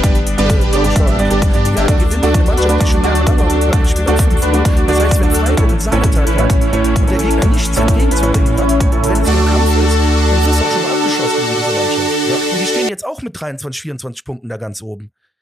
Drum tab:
HH |xxxxxxxxxxxxxxxx|xxxxxxxxxxxxxxxx|xxxxxxxxxxxxxxxx|xxxxxxxxxxxxxxxx|
BD |o---o---o---o---|o---o---o---o---|o---o---o---o---|o---o---o---o---|

HH |xxxxxxxxxxxxxxxx|----------------|----------------|
BD |o---o---o---o---|----------------|----------------|